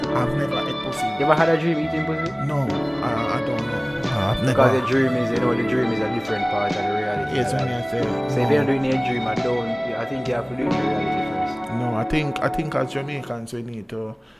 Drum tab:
HH |x-xx-x|x-xx-x|x-xx-x|x-xx-x|
SD |---o--|---o--|---o--|---o--|
BD |o----o|o-o--o|o----o|o-o--o|

HH |------|
SD |o-----|
BD |------|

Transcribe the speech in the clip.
I've never ate pussy. You ever had a dream eating pussy? No, I, I don't know. I've Because the dream is, you know, the dream is a different part of the reality. Yes, of what life. me I say. So if you don't do it in your dream, I don't. I think you have to do it in your reality first. No, I think I think as Jamaicans we need to.